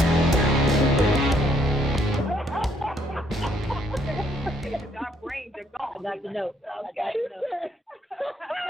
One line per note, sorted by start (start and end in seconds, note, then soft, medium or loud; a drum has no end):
0.00 0.31 E1 loud
0.00 0.32 E2 loud
0.00 1.28 C#3 medium
0.00 1.28 G#3 medium
0.00 1.28 D#4 medium
0.00 kick loud
0.00 ride loud
0.33 0.95 C#1 loud
0.33 0.98 C#2 loud
0.33 kick loud
0.33 ride medium
0.68 snare medium
0.98 1.14 G#1 loud
0.98 1.15 G#2 loud
0.98 mid tom medium
1.15 1.30 C#2 medium
1.15 1.31 C#3 loud
1.15 floor tom loud
1.32 1.94 C#1 medium
1.32 1.97 C#2 loud
1.32 kick loud
1.32 floor tom medium
1.98 2.14 G#2 loud
1.98 kick loud
2.14 floor tom medium
2.47 floor tom medium
2.64 kick loud
2.97 floor tom medium
3.30 3.92 G#1 medium
3.30 3.96 G#2 medium
3.30 snare medium
3.47 floor tom medium
3.64 mid tom medium
3.97 4.59 C#1 medium
3.97 4.62 C#2 loud
3.97 kick loud
3.97 floor tom medium
4.63 4.78 G#1 medium
4.63 4.79 G#2 loud
4.63 kick loud
4.80 floor tom medium
5.13 floor tom medium
5.30 kick loud
5.62 floor tom medium
5.79 5.94 F#1 medium
5.79 5.95 F#2 loud
5.96 6.11 C#1 medium
5.96 6.12 C#2 loud
5.96 snare medium
6.12 6.43 E1 medium
6.12 6.45 E2 medium
6.12 high tom medium
6.28 mid tom medium
6.45 6.61 F#1 medium
6.45 6.61 F#2 medium
6.45 floor tom medium